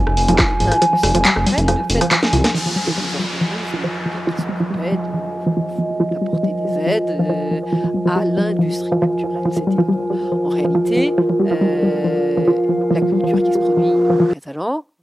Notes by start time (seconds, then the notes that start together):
Already playing: F3 G#5
0.07 F1, cross-stick
0.17 F1, open hi-hat
0.28 F1 F3, closed hi-hat
0.39 F3, kick, cross-stick, clap, closed hi-hat
0.60 G#1 F3, open hi-hat
0.72 cross-stick, closed hi-hat
0.82 F3, closed hi-hat
0.93 F3
1.03 F1 G3, cross-stick, open hi-hat
1.15 F1 F3, closed hi-hat
1.25 G3, clap, closed hi-hat
1.36 F1, cross-stick
1.47 G3, open hi-hat
1.58 F1, closed hi-hat
1.68 F3, cross-stick, closed hi-hat
1.90 F1, open hi-hat
2.01 F3, cross-stick, closed hi-hat
2.11 F3, clap, closed hi-hat
2.23 snare
2.33 C2 F3, open hi-hat
2.44 snare, closed hi-hat
2.54 F3 F4, crash, downlifter
2.66 F3
2.76 G3
2.82 A#4 D#5
2.87 F3
2.98 G3
3.19 G3
3.41 F3
3.74 F3
3.84 F3
4.06 F3
4.27 F3
4.39 F3
4.49 G3
4.60 F3
4.70 G3
4.92 G3
5.14 F3
5.46 F3
5.57 F3
5.78 F3
6.00 F3
6.11 F3
6.22 G3
6.33 F3
6.43 G3
6.65 G3
6.86 F3
7.19 F3
7.29 F3
7.51 F3
7.73 F3
7.84 F3
7.94 G3
8.06 F3
8.16 G3
8.37 G3
8.59 F3
8.92 F3
9.02 F3
9.24 F3
9.45 F3
9.57 F3
9.67 G3
9.78 F3
9.88 G3
10.10 G3
10.32 F3
10.64 F3
10.75 F3
10.96 F3
11.18 F3 F5
11.29 F3
11.39 G3
11.51 F3
11.61 G3
11.83 G3
12.04 F3
12.37 F3
12.47 F3
12.69 F3
12.91 F3, riser
13.02 F3
13.12 G3
13.24 F3
13.34 G3
13.55 G3
13.77 F3
14.10 F3
14.20 F3